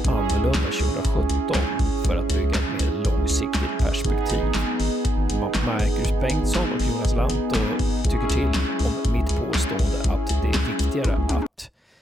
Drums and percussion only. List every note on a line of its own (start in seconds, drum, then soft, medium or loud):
0.04 kick loud
0.04 closed hi-hat medium
0.30 closed hi-hat medium
0.54 snare loud
0.54 clap medium
0.54 closed hi-hat medium
0.80 open hi-hat medium
1.05 kick loud
1.05 closed hi-hat medium
1.29 closed hi-hat medium
1.54 snare loud
1.54 clap medium
1.54 closed hi-hat medium
1.79 kick loud
1.79 open hi-hat medium
2.04 kick loud
2.04 closed hi-hat medium
2.30 closed hi-hat medium
2.54 snare loud
2.54 clap medium
2.54 closed hi-hat medium
2.79 closed hi-hat medium
3.05 kick loud
3.05 closed hi-hat medium
3.30 closed hi-hat medium
3.54 snare loud
3.54 clap loud
3.54 closed hi-hat medium
3.79 kick loud
3.79 open hi-hat medium
4.04 kick loud
4.04 closed hi-hat medium
4.30 closed hi-hat medium
4.54 snare loud
4.54 clap medium
4.54 closed hi-hat medium
4.80 open hi-hat medium
5.05 kick loud
5.05 closed hi-hat medium
5.30 closed hi-hat medium
5.54 snare loud
5.54 clap medium
5.54 closed hi-hat medium
5.79 kick loud
5.79 open hi-hat medium
6.05 kick loud
6.05 closed hi-hat medium
6.30 closed hi-hat medium
6.54 snare loud
6.54 clap medium
6.54 closed hi-hat medium
6.79 open hi-hat medium
7.05 kick loud
7.05 closed hi-hat medium
7.30 closed hi-hat medium
7.54 snare loud
7.54 clap loud
7.54 closed hi-hat medium
7.79 kick loud
7.79 open hi-hat medium
8.04 kick loud
8.04 closed hi-hat medium
8.30 closed hi-hat medium
8.54 snare loud
8.54 clap medium
8.54 closed hi-hat medium
8.79 open hi-hat medium
9.05 kick loud
9.05 closed hi-hat medium
9.29 closed hi-hat medium
9.54 snare loud
9.54 clap medium
9.54 closed hi-hat medium
9.79 kick loud
9.79 open hi-hat medium
10.04 kick loud
10.04 closed hi-hat medium
10.29 closed hi-hat medium
10.54 snare loud
10.54 clap medium
10.54 closed hi-hat medium
10.79 closed hi-hat medium
11.04 kick loud
11.04 closed hi-hat medium
11.04 high tom medium
11.29 closed hi-hat medium
11.29 mid tom medium
11.42 mid tom medium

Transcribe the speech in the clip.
annorlunda 2017 för att bygga ett mer långsiktigt perspektiv. Marcus Bengtsson och Jonas Lanto tycker till om mitt påstående att det är viktigare att